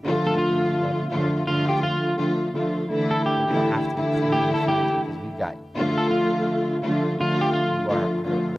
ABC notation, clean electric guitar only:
X:1
M:4/4
L:1/16
Q:"Swing 16ths" 1/4=84
K:Dm
V:1 name="Clean electric guitar"
z A F6 F G F2 z4 | z A G6 G A G2 z4 | z A F6 F G F2 z4 |]